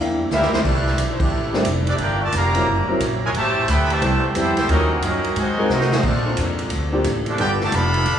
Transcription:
Already playing: E2 G3 A#3 D4 E4
0.00 C3 E3 A#3 F5
0.30 D2 G3 A#3 C4 E4 G4 E5, snare, hi-hat pedal
0.34 A#4
0.42 snare
0.52 E3 G3 A#3 C4 E4 G4 C5, muted upright bass stroke, snare
0.64 C2 D3 G3 A3 C4 D4 E4 G4 D5, kick, crash
0.87 snare
0.98 B1, kick, hi-hat pedal, ride
1.13 C5
1.20 G3 A3 D4 E4 G4 D5, kick, crash
1.31 A1
1.53 G3 C4 D4 E4 A4, snare
1.65 F1, kick, hi-hat pedal, ride
1.87 G3 A3 D4 E4 G4 D5, ride
1.98 G1 G3 A#3 D4 F4 G4 A#4 D5 G5, kick, ride
2.22 A3 F4 A#4 D5 A5
2.32 F1 D3 F3 A#3 D5, kick, hi-hat pedal, ride
2.36 G4 F5 A#5
2.55 F#3 C4 C#4 E4 A#4, ride
2.67 F#1 E3 A#3 C4 F#4, kick
2.88 F#3 C4 C#4 E4 A#4
3.00 A#1, kick, hi-hat pedal, ride
3.24 G#3 E4 A#4 C#5 G#5
3.34 A1 C3 E3 A3 C4 G4 C5 A5, kick, ride
3.38 E5
3.68 D2 C3 E3 B3 A4 E5 B5, kick, hi-hat pedal, ride
3.72 G5
3.90 C3 E3 A3 G4 C5 E5 A5, ride
4.01 C2 G3 B3 C4 E4 A4, kick, ride
4.23 muted upright bass stroke
4.35 F2 G3 B3 C4 E4 G4 A4 C5 G5, kick, hi-hat pedal, ride
4.57 C4 E4 G4 A4 C5 G5, muted upright bass stroke, snare, ride
4.68 D#2 D#3 F#3 A#3 C#4 D#4 F4 F#4 A#4 D#5, kick, ride
5.02 F#2 F#3 A#3 C#4 F#4 A#4 D#5, kick, hi-hat pedal, ride
5.06 D#4
5.24 ride
5.36 G#2 C3 D#3 G#3 F#4 C5 D#5 G#5, kick, ride
5.58 G#3 C4 D#4 F#4 A#4
5.69 C3 F#3 C4 D#4 F#4 A#4 D#5, snare, hi-hat pedal
5.81 snare
5.92 D#3 F#3 A#3 C4 D#4 F#4 C5, snare
6.03 A#2 C3 F3 A3 D4 A4 D5, kick, crash
6.07 C4 F4
6.25 A#3 C4 D4 F4 A4
6.37 F2, kick, hi-hat pedal, ride
6.59 ride
6.70 D2, kick, ride
6.92 A#3 C4 D4 F4 G4
7.04 A1, kick, hi-hat pedal, ride
7.26 F3 A3 C4 D4 F4 A4 D5, ride
7.38 G1 F3 G3 B3 D4 F4 G4 A4 B4 D5 G5, kick, ride
7.60 D3 F3 A3 B4, snare
7.64 F4 D5 A5
7.72 F1 D3 F3 B3 A4 D5 F5 B5, kick, hi-hat pedal, ride
7.94 ride
8.05 A1, kick, ride

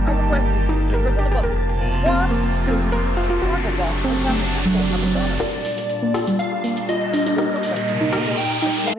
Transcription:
Already playing: G1 D#3 G3 A#3 G4 A5
0.08 D#4
0.32 A#3
0.69 D#4
0.94 A#4
1.19 G4
1.32 G4
1.43 F1 C3 F3 A#3 F4 A#4, riser
2.06 C4
2.31 A#3
2.67 C4
2.92 A#4
3.17 F4
3.30 F4
3.42 F#1 F#3 A3 D4 F#4
4.04 C4
4.29 A3
4.66 F#3
4.90 F#4
5.04 F#3
5.15 C4 D5
5.40 A#2 G3 D4 F4 G4 A#4, closed hi-hat, riser
5.65 open hi-hat
5.78 closed hi-hat
5.90 closed hi-hat
6.03 A#3
6.14 F4 G4 A4, open hi-hat
6.27 G3, closed hi-hat
6.39 F5, closed hi-hat
6.64 A#3, open hi-hat
6.77 closed hi-hat
6.89 F4 D#5, closed hi-hat
7.14 D4 D#5, open hi-hat
7.27 D4, closed hi-hat
7.38 D#4 G4 A#4, closed hi-hat
7.63 open hi-hat
7.76 closed hi-hat
7.88 closed hi-hat
8.01 D#4
8.13 D#4 G4 A#4, open hi-hat
8.26 A#3, closed hi-hat
8.37 G5, closed hi-hat
8.62 D#4, open hi-hat
8.75 closed hi-hat
8.87 A#4 F5, closed hi-hat

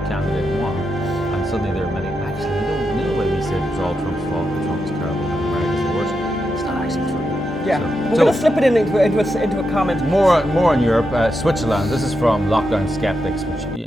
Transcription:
Already playing: G1 D2 G5
0.24 G4
0.77 F4
2.38 G#4
2.90 G4
3.46 F4
3.82 F4
4.00 D#4
5.04 F4
6.67 C4
7.18 D4
8.80 D#4
9.34 D4
11.49 D#4
11.79 G4
12.60 F4

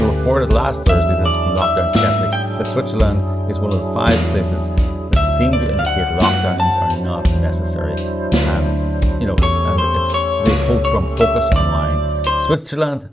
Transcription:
Already playing: D2 A3 C#4 G4 B4
0.50 kick, closed hi-hat
0.85 E2 F#3 D4 E4 G#4 E5, kick, closed hi-hat
1.25 D5
1.57 closed hi-hat
1.62 E5
1.93 G#2 E5, snare, closed hi-hat
2.33 G5
2.65 closed hi-hat
3.00 F#2, kick, closed hi-hat
3.71 closed hi-hat
4.07 E2, snare, closed hi-hat
4.78 kick, closed hi-hat
5.13 D2 F#3 D4 E4 C5 E5, kick, closed hi-hat
5.53 D5
5.79 F5
5.85 F#5, closed hi-hat
6.20 F#2 F#5, snare, closed hi-hat
6.60 A5
6.90 closed hi-hat
7.25 E2, kick, closed hi-hat
7.97 closed hi-hat
8.32 D2, snare, closed hi-hat
9.02 kick, closed hi-hat
9.38 E2 A3 C#4 G4 A4, kick, closed hi-hat
9.43 C#5
9.78 C5
10.10 closed hi-hat
10.14 C#5
10.45 C#2, snare, closed hi-hat
10.85 C#5
11.17 closed hi-hat
11.21 E5
11.52 D2 F#3 D4 E4 C5, kick, closed hi-hat
11.56 D5
12.24 C5, closed hi-hat

